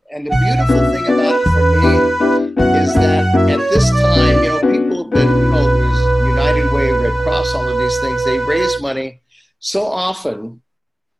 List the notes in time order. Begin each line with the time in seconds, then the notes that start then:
0.31 B1 F#5
0.54 F#5
0.59 E5
0.69 B3 C#4 D4 F#4
1.07 B3 C#4 D4 F#4 D5
1.28 B4
1.46 E2
1.82 B3 D4 E4 G4
2.20 B3 D4 E4 G4
2.56 F#2 B3 C#4 E4 F#4 F#5
2.88 E5 F#5
2.92 A#3 C#4 E4 E5
2.96 F#2 F#4 F#5
3.17 F#5
3.33 A#3 C#4 E4 F#4 E5
3.57 C#5
3.75 B1 D5
3.83 E5
3.92 D5
4.15 B3 C#4 D4 F#4
4.62 B3 C#4 D4 F#4
5.12 B1 B3 C#4 D4 B4
5.17 F#4